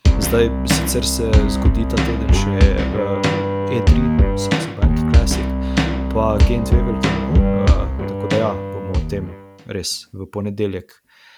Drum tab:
HH |x---x---x---x---|x---x---x---x---|x---x---x---x---|x---x---x---x---|
SD |-o--o-------o---|-o--o-------o---|-o--o-------o---|----o-------o-oo|
BD |o-------o-o---o-|o-------o-o---o-|o-------o-o---o-|o-------o-------|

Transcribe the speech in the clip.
Zdaj sicer se zgodi ta teden še uh, E3, Saxo Bank Classic, pa Gent Wevel Game. Uh, tako da ja, bomo o tem res v ponedeljek